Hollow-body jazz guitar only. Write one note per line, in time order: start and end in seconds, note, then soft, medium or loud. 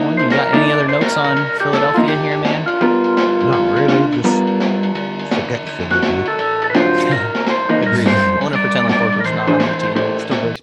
0.00 0.27 A#3 medium
0.00 0.28 D#4 medium
0.00 0.28 E4 medium
0.53 0.64 A#3 medium
0.53 0.65 D#4 medium
0.53 0.65 E4 medium
1.97 2.08 A#3 medium
1.97 2.08 D#4 medium
1.97 2.08 E4 medium
2.81 3.80 G3 medium
2.81 3.81 B3 medium
2.81 3.81 F4 medium
2.81 3.81 A#4 medium
4.24 5.23 G3 medium
4.24 5.24 B3 medium
4.24 5.24 F4 soft
4.24 5.24 A#4 medium
6.74 7.10 D3 medium
6.74 7.10 F#3 medium
6.74 7.10 C4 medium
6.74 7.10 F4 medium
7.69 7.80 E3 medium
7.69 7.80 A#3 medium
7.69 7.81 D#4 medium
9.47 9.59 E3 medium
9.47 9.59 D4 medium
9.47 9.59 G#4 medium
9.47 9.59 C5 medium
9.95 10.17 A3 soft
9.95 10.17 E4 soft
9.95 10.17 G4 soft
9.95 10.17 C5 soft